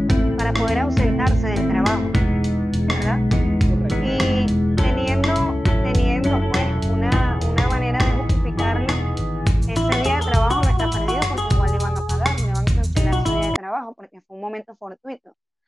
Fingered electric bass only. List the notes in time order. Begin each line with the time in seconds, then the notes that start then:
0.10 A1
0.38 A1
0.68 E2
0.97 C2
1.27 A1
1.56 G#1
1.85 F#1
2.15 E1
2.73 E1
3.03 B1
3.31 E2
3.61 B1
3.91 G#1
4.20 F#1
4.50 E1
4.78 F#1
5.08 F#1
5.37 C#2
5.65 A1
5.95 G#1
6.25 F#1
6.54 E1
6.83 F#1
7.12 E1
7.42 E1
7.72 B1
8.00 A1
8.29 G#1
8.59 F#1
8.88 E1
9.17 G#1
9.47 A1
9.76 A1
10.05 E2
10.34 C2
10.63 A1
10.93 G#1
11.22 F#1
11.51 E1
12.09 E1
12.38 B1
12.67 E2
12.97 B1
13.25 G#1